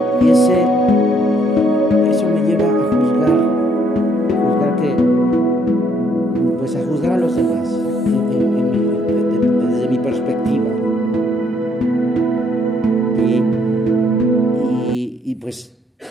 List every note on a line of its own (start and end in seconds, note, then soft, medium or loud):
0.00 0.88 B3 medium
0.00 3.25 D#4 medium
0.00 3.25 C#5 medium
0.21 0.45 B3 medium
0.54 0.78 F#4 medium
0.88 1.36 G#3 medium
0.88 3.26 G#3 medium
1.57 1.81 D#4 medium
1.91 2.38 G#3 medium
2.59 2.83 G#4 medium
2.92 3.16 B3 medium
3.27 5.65 F#3 medium
3.27 3.75 E4 medium
3.27 5.65 E4 medium
3.27 5.65 B4 medium
3.96 4.20 G#3 medium
4.30 4.77 F#4 medium
4.98 5.22 B3 medium
5.33 5.56 E4 medium
5.67 10.41 G#3 medium
5.67 6.14 G#3 medium
5.67 10.41 E4 medium
5.67 14.95 B4 medium
6.35 6.82 E4 medium
7.04 7.27 B3 medium
7.38 7.85 E4 medium
8.06 8.29 G#3 medium
8.40 8.64 E4 medium
8.74 8.98 G#3 medium
9.09 9.32 E4 medium
9.42 9.89 B3 medium
10.11 10.34 F#4 medium
10.45 14.95 C3 medium
10.45 14.95 A3 medium
10.45 10.92 A3 medium
11.14 11.61 E4 medium
11.81 12.05 B3 medium
12.16 12.63 E4 medium
12.84 13.07 A3 medium
13.18 13.42 E4 medium
13.53 13.76 A3 medium
13.86 14.10 E4 medium
14.20 14.67 B3 medium
14.89 14.95 F#4 medium